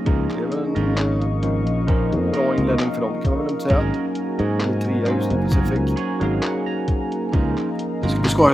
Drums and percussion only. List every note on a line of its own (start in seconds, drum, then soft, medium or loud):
0.06 kick loud
0.06 closed hi-hat medium
0.31 clap soft
0.31 closed hi-hat soft
0.52 closed hi-hat medium
0.76 closed hi-hat medium
0.97 clap loud
0.97 closed hi-hat medium
1.21 closed hi-hat soft
1.43 closed hi-hat medium
1.67 closed hi-hat medium
1.88 kick loud
1.88 closed hi-hat medium
2.12 closed hi-hat soft
2.34 closed hi-hat medium
2.58 closed hi-hat medium
2.79 clap loud
2.79 closed hi-hat medium
3.25 kick medium
3.25 closed hi-hat medium
3.49 closed hi-hat medium
3.70 kick loud
3.70 closed hi-hat medium
3.94 closed hi-hat soft
4.15 closed hi-hat medium
4.39 closed hi-hat medium
4.60 clap loud
4.60 closed hi-hat medium
4.85 closed hi-hat soft
5.06 clap soft
5.06 closed hi-hat medium
5.30 closed hi-hat medium
5.52 kick loud
5.52 closed hi-hat medium
5.76 closed hi-hat soft
5.97 closed hi-hat medium
6.21 closed hi-hat medium
6.43 clap loud
6.43 closed hi-hat medium
6.88 kick medium
6.88 closed hi-hat medium
7.12 closed hi-hat medium
7.34 kick loud
7.34 closed hi-hat medium
7.58 clap soft
7.58 closed hi-hat soft
7.79 closed hi-hat medium
8.03 closed hi-hat medium
8.25 clap loud
8.25 closed hi-hat medium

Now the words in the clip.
Det är väl en eh, bra inledning för dem kan man väl lugnt säga. Ligger trea just nu i Pacific. Det ska bli skoj